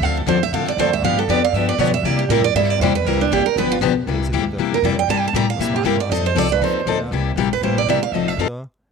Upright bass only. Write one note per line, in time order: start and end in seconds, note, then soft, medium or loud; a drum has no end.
0.01 0.25 D2 medium
0.26 0.51 E2 medium
0.52 0.76 F2 medium
0.77 1.02 D2 medium
1.02 1.27 G2 medium
1.28 1.52 F2 medium
1.53 1.77 G2 medium
1.78 2.03 B2 medium
2.03 2.28 C3 medium
2.29 2.54 A2 medium
2.54 2.79 G2 medium
2.80 3.04 E2 medium
3.05 3.30 C2 medium
3.31 3.44 A1 medium
3.45 muted upright bass stroke soft
3.56 3.80 G1 medium
3.81 4.06 B1 medium
4.07 4.31 C2 medium
4.32 4.56 D2 medium
4.57 4.81 E2 medium
4.82 5.07 F2 medium
5.08 5.33 G2 medium
5.33 5.58 A2 medium
5.59 5.84 A#2 medium
5.84 6.09 G2 medium
6.09 6.35 F2 medium
6.35 6.59 C2 medium
6.60 6.85 D#2 medium
6.86 7.10 D2 medium
7.11 7.35 C2 medium
7.36 7.61 A#1 medium
7.61 7.86 A1 medium
7.87 8.00 G1 medium
8.01 muted upright bass stroke soft
8.12 8.37 F1 medium
8.37 8.48 F2 medium